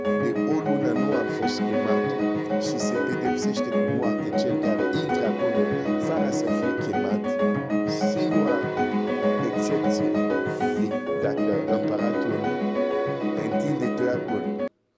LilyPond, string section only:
\new Staff \with { instrumentName = "String section" } { \time 6/4 \key gis \minor \tempo 4 = 196 <fis' b'>1.~ | <fis' b'>1~ <fis' b'>4. r8 | <fis' b'>1.~ | <fis' b'>1~ <fis' b'>4. r8 |
<fis' b'>1.~ | <fis' b'>1~ <fis' b'>4. r8 | <fis' b'>1.~ | <fis' b'>1~ <fis' b'>4. r8 | }